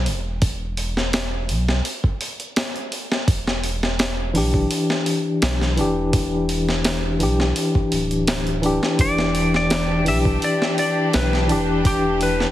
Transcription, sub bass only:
0.07 E1
1.49 B1
3.28 E1
4.35 B1
5.42 B1
5.78 E1
7.20 B1
7.92 D1
8.99 E1
10.06 B1
11.14 B1
11.50 E1

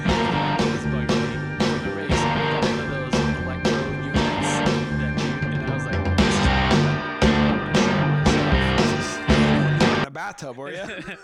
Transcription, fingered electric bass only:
0.08 G1
0.34 G1
0.60 G1
0.84 D2
1.08 G1
1.34 G1
1.58 G1
1.85 G2
2.10 G1
2.35 G1
2.61 G1
2.88 G1
3.13 D2
3.38 F1
3.63 G1
3.88 G1
4.15 G1
4.38 G1
4.65 G1
4.90 D2
5.14 G1
5.41 G1
5.66 G1
5.91 G2
6.18 G1
6.45 C2
6.72 G1
7.22 D2
7.47 G1
7.74 G1
7.99 G1
8.25 G1
8.51 C2
8.76 G1
9.29 D2
9.53 G1
9.80 G1

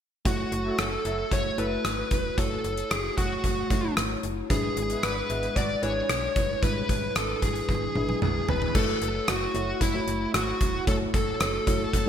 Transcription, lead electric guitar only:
0.27 F#4
0.79 A4
1.33 C#5
1.59 B4
2.38 A4
2.92 G#4
3.18 F#4
4.50 G#4
5.03 B4
5.57 D5
5.83 C#5
6.63 B4
7.16 A4
7.43 G#4
8.23 G#4
8.49 B4
8.76 A4
9.29 F#4
9.82 E4
10.35 F#4
10.88 A4
11.14 A4

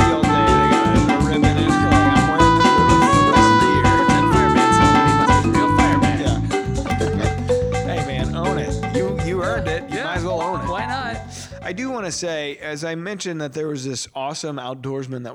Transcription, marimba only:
0.00 E4
0.25 D4
0.38 E4
0.48 F#4
0.73 E4
0.97 D4
1.10 C#4
1.33 D4
1.57 E4
1.67 D4
1.92 D4
2.05 C#4
2.40 E4
2.64 F#4
2.89 E4
3.13 D4
3.38 E4
3.62 F#4
3.85 E4
4.10 D4
4.22 E4
4.33 F#4
4.58 E4
4.80 D4
4.95 C#4
5.19 D4
5.44 E4
5.55 D4
5.80 D4
5.92 C#4
6.53 G4
7.01 A4
7.49 B4
8.46 A4
8.95 B4
9.43 C#5
10.30 E5
10.40 A5
10.54 C#6
10.65 B5
10.79 A5
10.91 G5
11.04 F#5
11.15 E5
11.52 C#5
11.63 E5
11.76 E4
11.87 A4
12.01 C#5
12.11 D5
12.25 F#5
13.09 B4
13.21 C#5
13.34 B4
13.46 A4
13.58 B4

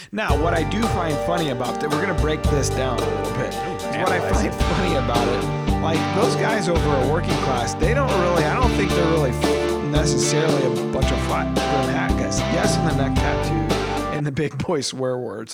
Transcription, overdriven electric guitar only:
4.61 G2 D3 G3
4.87 G2 D3
5.14 G2 D3 G3
5.41 G2 D3
5.68 G2 D3
5.94 G2 D3 G3
6.21 G2 D3
6.49 G2 D3
6.75 G2 D3 G3
7.02 G2 D3
7.28 G2 D3 G3
7.55 G2 D3
7.82 G2 D3
8.07 G2 D3 G3
8.36 G2 D3
8.62 D3 A3 D4
8.89 D3 A3 D4
9.15 D3 A3
9.42 D3 A3 D4
9.69 D3 A3
9.96 D3 A3
10.23 D3 A3 D4
10.50 D3 A3
10.77 D3 A3
11.03 C3 E3 G3
11.31 C3 E3
11.57 C3 E3 G3
11.83 C3 E3
12.10 C3 E3
12.38 C3 E3 G3
12.64 C3 E3
12.90 C3 E3
13.16 G2 D3 G3
13.44 G2 D3
13.70 G2 D3 G3
13.96 G2 D3

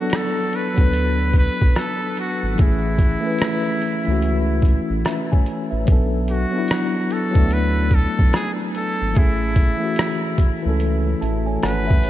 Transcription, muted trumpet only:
Already playing: F#4
0.15 A4
0.56 B4
1.38 B4
1.78 A4
2.20 F#4
2.61 E4
6.30 F#4
7.13 A4
7.53 B4
7.95 A4
8.35 G#4
8.77 A4
9.19 E4
11.66 B4

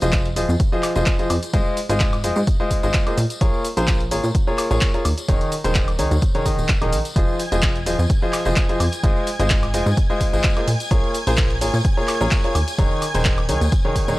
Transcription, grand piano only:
0.02 F3 F4 G#4 C5 D#5
0.36 F3 F4 G#4 C5 D#5
0.72 F3 F4 G#4 C5 D#5
0.96 F3 F4 G#4 C5 D#5
1.19 F3 F4 G#4 C5 D#5
1.53 G#3 F4 G#4 C5 D#5
1.89 G#3 F4 G#4 C5 D#5
2.24 G#3 F4 G#4 C5 D#5
2.60 G#3 F4 G#4 C5 D#5
2.83 G#3 F4 G#4 C5 D#5
3.07 A#3 F4 G#4 C5 D#5
3.41 A#3 F4 G#4 A#4 C#5
3.77 A#3 F4 G#4 A#4 C5
4.11 A#3 F4 G#4 A#4 C#5
4.47 A#3 F4 G#4 A#4 C#5
4.71 A#3 F4 G#4 A#4 C#5
4.94 F4 G#4 A#4 C#5
5.28 D#3 D#4 G#4 A#4 C#5
5.64 D#3 D#4 G#4 A#4 C5
5.99 D#3 D#4 G#4 A#4 C#5
6.35 D#3 D#4 G#4 A#4 C#5
6.46 D#3 D#4 G#4 A#4 D#5
6.82 D#3 D#4 G#4 A#4 D#5
7.16 F3 F4 G#4 C5 D#5
7.52 F3 F4 G#4 C5 D#5
7.86 F3 F4 G#4 C5 D#5
8.22 F3 F4 G#4 C5 D#5
8.46 F3 F4 G#4 C5 D#5
8.69 F3 F4 G#4 C5 D#5
9.03 G#3 F4 G#4 C5 D#5
9.39 G#3 F4 G#4 C5 D#5
9.74 G#3 F4 G#4 C5 D#5
10.10 G#3 F4 G#4 C5 D#5
10.33 G#3 F4 G#4 C5 D#5
10.57 A#3 F4 G#4 C5 D#5
10.91 A#3 F4 G#4 A#4 C#5
11.27 A#3 F4 G#4 A#4 C5
11.61 A#3 F4 G#4 A#4 C#5
11.97 A#3 F4 G#4 A#4 C#5
12.21 A#3 F4 G#4 A#4 C#5
12.44 F4 G#4 A#4 C#5
12.78 D#3 D#4 G#4 A#4 C#5
13.14 D#3 D#4 G#4 A#4 C5
13.49 D#3 D#4 G#4 A#4 C#5
13.85 D#3 D#4 G#4 A#4 C#5
14.08 D#3 D#4 G#4 A#4 C#5

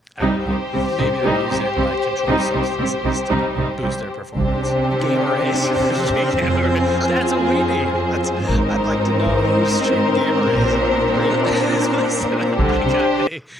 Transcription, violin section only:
0.22 G4 C5
4.37 G4 C5
6.43 G#4
8.49 A#4 C5
12.59 G4 C5

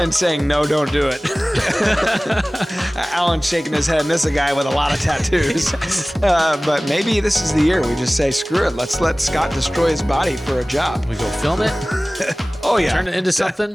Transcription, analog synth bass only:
7.36 G#1
7.50 G#1
7.74 G#2
7.83 G#1
8.93 F#1
9.27 F#1
9.41 F#1
9.65 F#2
9.75 B1
9.99 B1
11.19 G#1
11.33 G#1
11.57 G#2
11.67 G#1
12.77 F#1

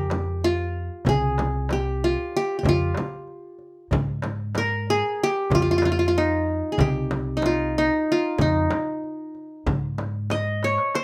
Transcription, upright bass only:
Already playing: F2
1.06 C2
2.64 F2
3.91 G#2
5.51 F2
6.78 C2
8.39 F2
9.67 G#2

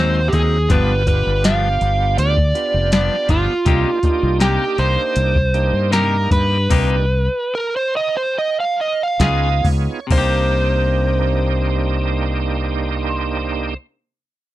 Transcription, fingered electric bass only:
Already playing: D#2
0.33 D#2
0.70 G1
1.27 G1
1.81 G1
2.18 D2
2.74 F1
3.29 G1
3.66 C2
4.03 muted fingered electric bass stroke
4.23 C2
4.78 C2
5.16 C2
5.73 G2
6.31 G2
6.70 C2
9.20 C#2
9.64 C#2
10.10 C2

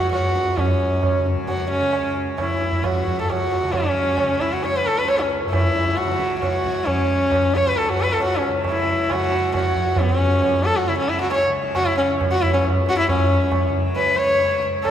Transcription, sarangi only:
Already playing: F#4
0.13 F#4
0.58 C#4
1.49 F#4
1.71 C#4
2.39 E4
2.84 F#4
3.21 A4
3.30 F#4
3.73 C#4
4.41 E4
4.53 F#4
4.64 C#5
4.76 B4
4.86 A4
4.98 B4
5.09 C#5
5.19 C#4
5.50 E4
5.97 F#4
6.40 F#4
6.86 C#4
7.55 C#5
7.67 B4
7.77 A4
7.85 F#4 A4
8.02 B4
8.13 A4
8.24 F#4
8.37 C#4
8.71 E4
9.12 F#4
9.56 F#4
9.99 B3
10.18 C#4
10.64 A4
10.76 F#4
10.88 E4
10.98 C#4
11.09 E4
11.21 F#4
11.32 C#5
11.76 F#4
11.86 E4
11.97 C#4
12.31 F#4
12.41 E4
12.53 C#4
12.89 F#4
12.99 E4
13.09 C#4
13.96 B4
14.18 C#5
14.83 A4

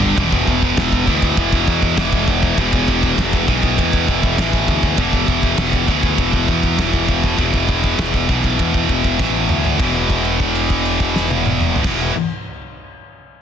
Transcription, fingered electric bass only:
Already playing: G1
0.17 E1
0.48 E1
0.77 E1
1.07 D2
1.37 E1
1.67 E2
1.97 E1
2.57 E1
3.17 E1
3.48 B1
3.78 E2
4.08 E1
4.39 A1
4.68 D2
4.98 E1
5.28 E1
5.58 E1
5.88 D2
6.18 E1
6.48 E2
6.79 E1
7.39 E1
7.99 E1
8.29 B1
8.59 E2
8.89 E1
9.19 A1
9.49 D2
9.79 E1
11.84 E1

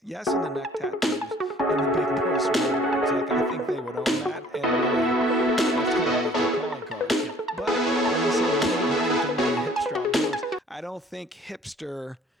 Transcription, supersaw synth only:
0.27 C#4 F#4 G#4 A4 E5
1.60 C#4 F#4 G#4 A4 D#5
1.79 C#4 F#4 G#4 A4 E5
2.83 C#4 F#4 G#4 A4 F#5
3.02 C#4 F#4 G#4 A4 D#5
3.31 B3 E4 F#4 A4 E5
4.63 B3 E4 F#4 A4 D#5
4.82 B3 E4 F#4 A4 E5
5.87 B3 E4 F#4 A4 F#5
6.06 B3 E4 F#4 A4 D#5
6.34 B3 E4 G#4 A4 C#5
7.67 B3 E4 G#4 A4 B4
7.86 B3 E4 G#4 A4 C#5
8.91 B3 E4 G#4 A4 E5
9.10 B3 E4 G#4 A4 B4
9.38 B3 E4 F#4 G#4 C#5

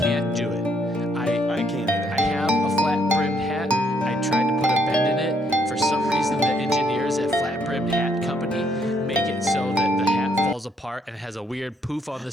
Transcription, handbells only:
0.02 D5
1.88 F5
2.18 G5
2.49 A5
2.78 A#5
3.11 G5
3.71 A#5
4.33 A5
4.64 G5
4.69 A5
4.76 G5
4.94 D#5
5.53 G5
5.82 A#5
6.12 A5
6.42 G5
6.72 A5
7.33 F5
7.93 F5
9.16 F5
9.47 G5
9.77 A5
10.07 A#5
10.38 G5

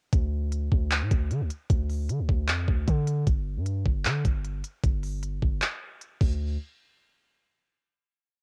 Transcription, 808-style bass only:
0.13 D2
0.72 D2
1.02 A2
1.11 D2
1.31 D3
1.41 D2
1.70 D2
2.09 D3
2.19 D2
2.29 D2
2.48 F2
2.68 D2
2.88 D3
3.27 G1
3.57 G2
3.86 G1
4.05 D3
4.25 G1
4.84 G1
5.42 G1
6.21 D2

